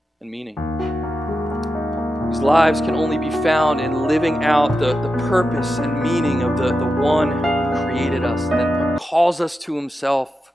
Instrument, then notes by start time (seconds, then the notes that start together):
grand piano
0.57 D#2
0.79 F#4
1.03 A#3
1.28 G#3
1.51 A#3
1.75 D#4
1.97 A#3
2.21 A#2
2.45 D#4
2.67 A#3
2.89 F#4
3.12 D#4
3.34 F#4
3.59 A#3
3.81 A#2
4.04 D#4
4.27 A#3
4.47 D#4
4.69 A#1
4.91 G#4
5.14 B3
5.35 A#3
5.57 B3
5.78 D4
6.01 B3
6.25 F2
6.48 D4
6.70 B3
6.97 G#4
7.21 D4
7.44 G#4 F5
7.72 B3
7.97 F2
8.23 D4
8.51 B3 D#5
8.80 D4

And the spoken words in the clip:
and meaning? These lives can only be found in living out the, the purpose and meaning of the, the one who created us and then calls us to himself